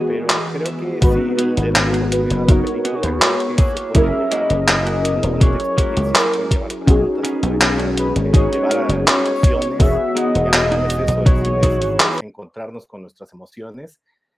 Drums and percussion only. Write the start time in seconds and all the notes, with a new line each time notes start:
0.29 clap, closed hi-hat
0.66 closed hi-hat
1.02 kick, closed hi-hat
1.39 closed hi-hat
1.57 closed hi-hat
1.75 clap, closed hi-hat
1.94 closed hi-hat
2.12 closed hi-hat
2.30 closed hi-hat
2.49 kick, closed hi-hat
2.67 closed hi-hat
2.85 closed hi-hat
3.03 closed hi-hat
3.22 clap, closed hi-hat
3.40 closed hi-hat
3.58 kick, closed hi-hat
3.77 closed hi-hat
3.95 kick, closed hi-hat
4.32 closed hi-hat
4.50 closed hi-hat
4.68 clap, closed hi-hat
4.87 closed hi-hat
5.05 closed hi-hat
5.23 closed hi-hat
5.41 kick, closed hi-hat
5.60 closed hi-hat
5.78 kick, closed hi-hat
5.97 closed hi-hat
6.15 clap, closed hi-hat
6.34 closed hi-hat
6.51 kick, closed hi-hat
6.70 closed hi-hat
6.88 kick, closed hi-hat
7.25 closed hi-hat
7.43 closed hi-hat
7.61 clap, closed hi-hat
7.80 closed hi-hat
7.97 closed hi-hat
8.16 closed hi-hat
8.34 kick, closed hi-hat
8.53 closed hi-hat
8.71 closed hi-hat
8.90 closed hi-hat
9.07 clap, closed hi-hat
9.26 closed hi-hat
9.43 kick, closed hi-hat
9.62 closed hi-hat
9.80 kick, closed hi-hat
10.17 closed hi-hat
10.35 closed hi-hat
10.53 clap, closed hi-hat
10.72 closed hi-hat
10.90 closed hi-hat
11.08 closed hi-hat
11.26 kick, closed hi-hat
11.45 closed hi-hat
11.63 kick, closed hi-hat
11.82 closed hi-hat
12.00 clap, closed hi-hat
12.18 closed hi-hat